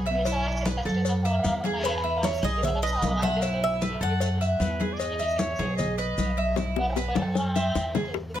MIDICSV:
0, 0, Header, 1, 6, 480
1, 0, Start_track
1, 0, Tempo, 394218
1, 323, Time_signature, 4, 2, 24, 8
1, 10213, End_track
2, 0, Start_track
2, 0, Title_t, "Cuban tres"
2, 0, Program_c, 0, 25
2, 2252, Note_on_c, 0, 71, 92
2, 2722, Note_off_c, 0, 71, 0
2, 2727, Note_on_c, 0, 73, 86
2, 2973, Note_off_c, 0, 73, 0
2, 2976, Note_on_c, 0, 75, 104
2, 3193, Note_off_c, 0, 75, 0
2, 3222, Note_on_c, 0, 76, 83
2, 3438, Note_off_c, 0, 76, 0
2, 3443, Note_on_c, 0, 75, 88
2, 3927, Note_off_c, 0, 75, 0
2, 3932, Note_on_c, 0, 78, 101
2, 4422, Note_off_c, 0, 78, 0
2, 4427, Note_on_c, 0, 76, 108
2, 4899, Note_off_c, 0, 76, 0
2, 4903, Note_on_c, 0, 78, 104
2, 5114, Note_off_c, 0, 78, 0
2, 5129, Note_on_c, 0, 78, 83
2, 5798, Note_off_c, 0, 78, 0
2, 10173, Note_on_c, 0, 71, 79
2, 10213, Note_off_c, 0, 71, 0
2, 10213, End_track
3, 0, Start_track
3, 0, Title_t, "Trumpet"
3, 0, Program_c, 1, 56
3, 5603, Note_on_c, 1, 71, 84
3, 5998, Note_on_c, 1, 74, 84
3, 6016, Note_off_c, 1, 71, 0
3, 6061, Note_on_c, 1, 75, 108
3, 6079, Note_off_c, 1, 74, 0
3, 6562, Note_on_c, 1, 73, 110
3, 6580, Note_off_c, 1, 75, 0
3, 7010, Note_off_c, 1, 73, 0
3, 7017, Note_on_c, 1, 75, 103
3, 7253, Note_off_c, 1, 75, 0
3, 7268, Note_on_c, 1, 75, 96
3, 8187, Note_off_c, 1, 75, 0
3, 10213, End_track
4, 0, Start_track
4, 0, Title_t, "Cuban tres"
4, 0, Program_c, 2, 25
4, 78, Note_on_c, 2, 76, 88
4, 313, Note_off_c, 2, 76, 0
4, 321, Note_on_c, 2, 64, 85
4, 788, Note_off_c, 2, 64, 0
4, 798, Note_on_c, 2, 71, 75
4, 1033, Note_off_c, 2, 71, 0
4, 1043, Note_on_c, 2, 69, 74
4, 1509, Note_off_c, 2, 69, 0
4, 1522, Note_on_c, 2, 76, 82
4, 1988, Note_off_c, 2, 76, 0
4, 2007, Note_on_c, 2, 68, 83
4, 2471, Note_off_c, 2, 68, 0
4, 2480, Note_on_c, 2, 76, 78
4, 2948, Note_off_c, 2, 76, 0
4, 2959, Note_on_c, 2, 68, 76
4, 3427, Note_off_c, 2, 68, 0
4, 3445, Note_on_c, 2, 71, 72
4, 3910, Note_off_c, 2, 71, 0
4, 3924, Note_on_c, 2, 76, 80
4, 4157, Note_off_c, 2, 76, 0
4, 4163, Note_on_c, 2, 64, 73
4, 4629, Note_off_c, 2, 64, 0
4, 4646, Note_on_c, 2, 71, 69
4, 4876, Note_off_c, 2, 71, 0
4, 4881, Note_on_c, 2, 69, 75
4, 5349, Note_off_c, 2, 69, 0
4, 5369, Note_on_c, 2, 76, 81
4, 5832, Note_off_c, 2, 76, 0
4, 5852, Note_on_c, 2, 68, 83
4, 6314, Note_off_c, 2, 68, 0
4, 6324, Note_on_c, 2, 76, 74
4, 6790, Note_off_c, 2, 76, 0
4, 6807, Note_on_c, 2, 68, 76
4, 7271, Note_off_c, 2, 68, 0
4, 7285, Note_on_c, 2, 71, 87
4, 7750, Note_off_c, 2, 71, 0
4, 7765, Note_on_c, 2, 76, 82
4, 7996, Note_off_c, 2, 76, 0
4, 8001, Note_on_c, 2, 64, 73
4, 8468, Note_off_c, 2, 64, 0
4, 8484, Note_on_c, 2, 71, 82
4, 8714, Note_off_c, 2, 71, 0
4, 8719, Note_on_c, 2, 69, 71
4, 9187, Note_off_c, 2, 69, 0
4, 9200, Note_on_c, 2, 76, 85
4, 9667, Note_off_c, 2, 76, 0
4, 9681, Note_on_c, 2, 68, 80
4, 9915, Note_off_c, 2, 68, 0
4, 10159, Note_on_c, 2, 71, 75
4, 10213, Note_off_c, 2, 71, 0
4, 10213, End_track
5, 0, Start_track
5, 0, Title_t, "Upright bass"
5, 0, Program_c, 3, 32
5, 0, Note_on_c, 3, 35, 91
5, 963, Note_off_c, 3, 35, 0
5, 1037, Note_on_c, 3, 42, 93
5, 1711, Note_off_c, 3, 42, 0
5, 1756, Note_on_c, 3, 40, 92
5, 2887, Note_off_c, 3, 40, 0
5, 2955, Note_on_c, 3, 35, 87
5, 3631, Note_off_c, 3, 35, 0
5, 3678, Note_on_c, 3, 35, 89
5, 4809, Note_off_c, 3, 35, 0
5, 4878, Note_on_c, 3, 42, 88
5, 5553, Note_off_c, 3, 42, 0
5, 5599, Note_on_c, 3, 40, 92
5, 6729, Note_off_c, 3, 40, 0
5, 6802, Note_on_c, 3, 35, 87
5, 7474, Note_off_c, 3, 35, 0
5, 7521, Note_on_c, 3, 35, 80
5, 8649, Note_off_c, 3, 35, 0
5, 8721, Note_on_c, 3, 42, 93
5, 9393, Note_off_c, 3, 42, 0
5, 9438, Note_on_c, 3, 40, 83
5, 10213, Note_off_c, 3, 40, 0
5, 10213, End_track
6, 0, Start_track
6, 0, Title_t, "Drums"
6, 69, Note_on_c, 9, 56, 68
6, 79, Note_on_c, 9, 70, 29
6, 191, Note_off_c, 9, 56, 0
6, 200, Note_off_c, 9, 70, 0
6, 308, Note_on_c, 9, 56, 117
6, 318, Note_on_c, 9, 70, 67
6, 323, Note_on_c, 9, 63, 36
6, 430, Note_off_c, 9, 56, 0
6, 440, Note_off_c, 9, 70, 0
6, 445, Note_off_c, 9, 63, 0
6, 564, Note_on_c, 9, 63, 36
6, 686, Note_off_c, 9, 63, 0
6, 794, Note_on_c, 9, 56, 72
6, 798, Note_on_c, 9, 63, 111
6, 805, Note_on_c, 9, 70, 70
6, 915, Note_off_c, 9, 56, 0
6, 920, Note_off_c, 9, 63, 0
6, 926, Note_off_c, 9, 70, 0
6, 1038, Note_on_c, 9, 56, 74
6, 1040, Note_on_c, 9, 63, 31
6, 1050, Note_on_c, 9, 70, 31
6, 1160, Note_off_c, 9, 56, 0
6, 1162, Note_off_c, 9, 63, 0
6, 1172, Note_off_c, 9, 70, 0
6, 1277, Note_on_c, 9, 56, 116
6, 1277, Note_on_c, 9, 63, 33
6, 1286, Note_on_c, 9, 70, 74
6, 1399, Note_off_c, 9, 56, 0
6, 1399, Note_off_c, 9, 63, 0
6, 1408, Note_off_c, 9, 70, 0
6, 1518, Note_on_c, 9, 63, 35
6, 1523, Note_on_c, 9, 70, 58
6, 1640, Note_off_c, 9, 63, 0
6, 1645, Note_off_c, 9, 70, 0
6, 1757, Note_on_c, 9, 56, 76
6, 1758, Note_on_c, 9, 70, 74
6, 1761, Note_on_c, 9, 63, 89
6, 1879, Note_off_c, 9, 56, 0
6, 1880, Note_off_c, 9, 70, 0
6, 1882, Note_off_c, 9, 63, 0
6, 1994, Note_on_c, 9, 56, 78
6, 1997, Note_on_c, 9, 63, 75
6, 2011, Note_on_c, 9, 70, 29
6, 2116, Note_off_c, 9, 56, 0
6, 2119, Note_off_c, 9, 63, 0
6, 2133, Note_off_c, 9, 70, 0
6, 2236, Note_on_c, 9, 56, 102
6, 2243, Note_on_c, 9, 70, 73
6, 2244, Note_on_c, 9, 63, 32
6, 2358, Note_off_c, 9, 56, 0
6, 2365, Note_off_c, 9, 70, 0
6, 2366, Note_off_c, 9, 63, 0
6, 2479, Note_on_c, 9, 63, 33
6, 2601, Note_off_c, 9, 63, 0
6, 2716, Note_on_c, 9, 63, 97
6, 2721, Note_on_c, 9, 70, 67
6, 2728, Note_on_c, 9, 56, 70
6, 2838, Note_off_c, 9, 63, 0
6, 2842, Note_off_c, 9, 70, 0
6, 2850, Note_off_c, 9, 56, 0
6, 2956, Note_on_c, 9, 63, 88
6, 2960, Note_on_c, 9, 70, 31
6, 3078, Note_off_c, 9, 63, 0
6, 3082, Note_off_c, 9, 70, 0
6, 3200, Note_on_c, 9, 63, 35
6, 3200, Note_on_c, 9, 64, 82
6, 3202, Note_on_c, 9, 70, 75
6, 3203, Note_on_c, 9, 56, 123
6, 3321, Note_off_c, 9, 63, 0
6, 3321, Note_off_c, 9, 64, 0
6, 3324, Note_off_c, 9, 70, 0
6, 3325, Note_off_c, 9, 56, 0
6, 3438, Note_on_c, 9, 70, 55
6, 3442, Note_on_c, 9, 56, 65
6, 3444, Note_on_c, 9, 63, 34
6, 3560, Note_off_c, 9, 70, 0
6, 3564, Note_off_c, 9, 56, 0
6, 3566, Note_off_c, 9, 63, 0
6, 3681, Note_on_c, 9, 70, 73
6, 3682, Note_on_c, 9, 63, 90
6, 3685, Note_on_c, 9, 56, 79
6, 3803, Note_off_c, 9, 70, 0
6, 3804, Note_off_c, 9, 63, 0
6, 3807, Note_off_c, 9, 56, 0
6, 3922, Note_on_c, 9, 56, 73
6, 3923, Note_on_c, 9, 70, 29
6, 3932, Note_on_c, 9, 63, 71
6, 4043, Note_off_c, 9, 56, 0
6, 4045, Note_off_c, 9, 70, 0
6, 4053, Note_off_c, 9, 63, 0
6, 4163, Note_on_c, 9, 63, 35
6, 4166, Note_on_c, 9, 70, 80
6, 4169, Note_on_c, 9, 56, 99
6, 4284, Note_off_c, 9, 63, 0
6, 4287, Note_off_c, 9, 70, 0
6, 4290, Note_off_c, 9, 56, 0
6, 4413, Note_on_c, 9, 63, 36
6, 4535, Note_off_c, 9, 63, 0
6, 4647, Note_on_c, 9, 70, 69
6, 4651, Note_on_c, 9, 63, 98
6, 4652, Note_on_c, 9, 56, 62
6, 4769, Note_off_c, 9, 70, 0
6, 4773, Note_off_c, 9, 63, 0
6, 4774, Note_off_c, 9, 56, 0
6, 4888, Note_on_c, 9, 56, 65
6, 4893, Note_on_c, 9, 63, 30
6, 4895, Note_on_c, 9, 70, 31
6, 5009, Note_off_c, 9, 56, 0
6, 5014, Note_off_c, 9, 63, 0
6, 5017, Note_off_c, 9, 70, 0
6, 5118, Note_on_c, 9, 56, 118
6, 5133, Note_on_c, 9, 70, 75
6, 5139, Note_on_c, 9, 63, 36
6, 5240, Note_off_c, 9, 56, 0
6, 5255, Note_off_c, 9, 70, 0
6, 5261, Note_off_c, 9, 63, 0
6, 5379, Note_on_c, 9, 63, 38
6, 5379, Note_on_c, 9, 70, 60
6, 5500, Note_off_c, 9, 70, 0
6, 5501, Note_off_c, 9, 63, 0
6, 5600, Note_on_c, 9, 56, 80
6, 5612, Note_on_c, 9, 63, 85
6, 5615, Note_on_c, 9, 70, 79
6, 5721, Note_off_c, 9, 56, 0
6, 5734, Note_off_c, 9, 63, 0
6, 5737, Note_off_c, 9, 70, 0
6, 5841, Note_on_c, 9, 56, 76
6, 5847, Note_on_c, 9, 63, 80
6, 5849, Note_on_c, 9, 70, 29
6, 5962, Note_off_c, 9, 56, 0
6, 5968, Note_off_c, 9, 63, 0
6, 5971, Note_off_c, 9, 70, 0
6, 6083, Note_on_c, 9, 56, 109
6, 6090, Note_on_c, 9, 70, 70
6, 6092, Note_on_c, 9, 63, 31
6, 6205, Note_off_c, 9, 56, 0
6, 6212, Note_off_c, 9, 70, 0
6, 6214, Note_off_c, 9, 63, 0
6, 6321, Note_on_c, 9, 70, 64
6, 6324, Note_on_c, 9, 63, 32
6, 6442, Note_off_c, 9, 70, 0
6, 6445, Note_off_c, 9, 63, 0
6, 6563, Note_on_c, 9, 56, 67
6, 6563, Note_on_c, 9, 63, 111
6, 6563, Note_on_c, 9, 70, 69
6, 6685, Note_off_c, 9, 56, 0
6, 6685, Note_off_c, 9, 63, 0
6, 6685, Note_off_c, 9, 70, 0
6, 6803, Note_on_c, 9, 70, 32
6, 6812, Note_on_c, 9, 63, 86
6, 6925, Note_off_c, 9, 70, 0
6, 6934, Note_off_c, 9, 63, 0
6, 7042, Note_on_c, 9, 70, 67
6, 7044, Note_on_c, 9, 56, 110
6, 7050, Note_on_c, 9, 63, 33
6, 7050, Note_on_c, 9, 64, 79
6, 7164, Note_off_c, 9, 70, 0
6, 7166, Note_off_c, 9, 56, 0
6, 7171, Note_off_c, 9, 63, 0
6, 7171, Note_off_c, 9, 64, 0
6, 7280, Note_on_c, 9, 56, 67
6, 7284, Note_on_c, 9, 70, 64
6, 7288, Note_on_c, 9, 63, 33
6, 7401, Note_off_c, 9, 56, 0
6, 7406, Note_off_c, 9, 70, 0
6, 7410, Note_off_c, 9, 63, 0
6, 7525, Note_on_c, 9, 70, 74
6, 7527, Note_on_c, 9, 56, 75
6, 7532, Note_on_c, 9, 63, 84
6, 7646, Note_off_c, 9, 70, 0
6, 7648, Note_off_c, 9, 56, 0
6, 7653, Note_off_c, 9, 63, 0
6, 7757, Note_on_c, 9, 56, 66
6, 7761, Note_on_c, 9, 70, 29
6, 7878, Note_off_c, 9, 56, 0
6, 7883, Note_off_c, 9, 70, 0
6, 7990, Note_on_c, 9, 56, 97
6, 7990, Note_on_c, 9, 60, 99
6, 8001, Note_on_c, 9, 70, 75
6, 8006, Note_on_c, 9, 63, 102
6, 8112, Note_off_c, 9, 56, 0
6, 8112, Note_off_c, 9, 60, 0
6, 8123, Note_off_c, 9, 70, 0
6, 8128, Note_off_c, 9, 63, 0
6, 8234, Note_on_c, 9, 60, 94
6, 8356, Note_off_c, 9, 60, 0
6, 8476, Note_on_c, 9, 56, 61
6, 8476, Note_on_c, 9, 60, 87
6, 8483, Note_on_c, 9, 70, 70
6, 8598, Note_off_c, 9, 56, 0
6, 8598, Note_off_c, 9, 60, 0
6, 8605, Note_off_c, 9, 70, 0
6, 8710, Note_on_c, 9, 56, 70
6, 8710, Note_on_c, 9, 61, 99
6, 8719, Note_on_c, 9, 64, 96
6, 8732, Note_on_c, 9, 70, 30
6, 8832, Note_off_c, 9, 56, 0
6, 8832, Note_off_c, 9, 61, 0
6, 8840, Note_off_c, 9, 64, 0
6, 8854, Note_off_c, 9, 70, 0
6, 8953, Note_on_c, 9, 56, 117
6, 8953, Note_on_c, 9, 61, 76
6, 8968, Note_on_c, 9, 70, 75
6, 9074, Note_off_c, 9, 56, 0
6, 9074, Note_off_c, 9, 61, 0
6, 9089, Note_off_c, 9, 70, 0
6, 9203, Note_on_c, 9, 61, 74
6, 9205, Note_on_c, 9, 70, 64
6, 9325, Note_off_c, 9, 61, 0
6, 9326, Note_off_c, 9, 70, 0
6, 9441, Note_on_c, 9, 56, 74
6, 9441, Note_on_c, 9, 61, 75
6, 9445, Note_on_c, 9, 70, 77
6, 9563, Note_off_c, 9, 56, 0
6, 9563, Note_off_c, 9, 61, 0
6, 9566, Note_off_c, 9, 70, 0
6, 9677, Note_on_c, 9, 56, 73
6, 9677, Note_on_c, 9, 61, 93
6, 9683, Note_on_c, 9, 70, 30
6, 9685, Note_on_c, 9, 64, 92
6, 9799, Note_off_c, 9, 56, 0
6, 9799, Note_off_c, 9, 61, 0
6, 9805, Note_off_c, 9, 70, 0
6, 9806, Note_off_c, 9, 64, 0
6, 9914, Note_on_c, 9, 60, 68
6, 9925, Note_on_c, 9, 63, 35
6, 10036, Note_off_c, 9, 60, 0
6, 10047, Note_off_c, 9, 63, 0
6, 10163, Note_on_c, 9, 63, 37
6, 10213, Note_off_c, 9, 63, 0
6, 10213, End_track
0, 0, End_of_file